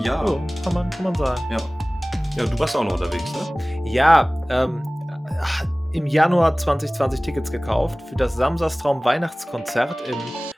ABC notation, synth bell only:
X:1
M:4/4
L:1/8
Q:1/4=137
K:Dm
V:1 name="Synth bell"
g a4 b a2 | a g3 f d' b a | g a4 b a2 | a ^c'4 d' d'2 |
g a4 b a2 | a g3 f d' b a |]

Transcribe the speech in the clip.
ja, Ja, kann, man, kann man sagen. ja, Ja, du warst auch noch unterwegs, ne? Ja, ähm, äh, im Januar 2020 Tickets gekauft für das Samstagstraum Weihnachtskonzert im,